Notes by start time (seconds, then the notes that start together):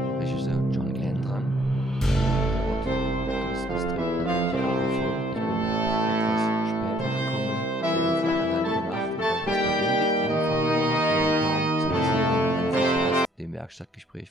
Already playing: C2 E3 G3 C4 C5
0.02 C3
0.10 C3
0.17 C3
0.25 C3
0.33 C3
0.40 C3
0.48 C3
0.56 C3
0.64 C3
0.72 C3
0.80 C3
0.88 C3
0.95 C3
1.03 C3
1.11 C3
1.19 C3
1.27 C3
1.34 C3
1.42 C3
1.50 C3
1.58 C3
1.66 C3
1.74 C3
1.81 C3
1.89 C3
2.01 A1 F2 A2 A3 A4, concert bass drum, crash
2.85 C2 C3 C4 C5
3.27 C2 C3 C4 C5
3.69 F2 F3 F4 F5
3.97 E2 E3 E4 E5
4.25 F2 F3 F4 F5
4.52 C2 C3 C4 C5
5.35 A1 A2 A3 A4
6.99 C2 C3 C4 C5
7.81 E3 E4 E5
8.22 E3 E4 E5
8.64 A3 A4 A5
8.92 G3 G4 G5
9.18 A3 A4 A5
9.46 D#2 G3 G4 G5
10.28 D#3 D#4 D#5
11.90 F2 A2 A3 A4
12.71 C3 C4 C5
13.12 C3 C4 C5